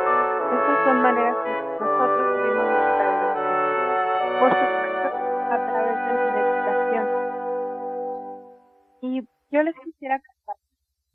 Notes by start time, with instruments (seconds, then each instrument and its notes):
Already playing: trombone F#3, flugelhorn A4
0.06 bass trombone B2, trumpet D5
0.39 bass trombone C#3, trombone E3, flugelhorn A4, trumpet C#5
0.74 bass trombone E3
1.09 bass trombone A2, trombone E3
1.44 bass trombone C#3, trumpet B4
1.80 bass trombone D3, trombone G3, flugelhorn B4, trumpet D5
2.18 bass trombone B2
2.56 bass trombone A2, trombone D3, trumpet G5
2.94 bass trombone G2
3.34 bass trombone D3, trombone F#3, flugelhorn A4, trumpet F#5
3.77 bass trombone C3
4.20 bass trombone B2, trombone F#3, flugelhorn D5
4.65 bass trombone A2
5.11 bass trombone G2, trombone B3, flugelhorn B4, trumpet G5